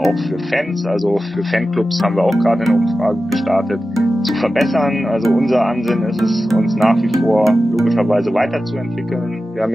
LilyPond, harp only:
\new Staff \with { instrumentName = "Harp" } { \clef bass \time 3/4 \key bes \major \tempo 4 = 93 f8 f8 f4 f8 c'8 | g8 g8 g4 g4 | g8 g8 g4 g4 | f8 f8 f4 f4 |
bes,8 f8 bes,4 f4 | }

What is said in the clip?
auch für Fans, also für Fanclubs haben wir auch gerade eine Umfrage gestartet, zu verbessern. Also unser Ansinn ist es, uns nach wie vor logischerweise weiterzuentwickeln. Wir haben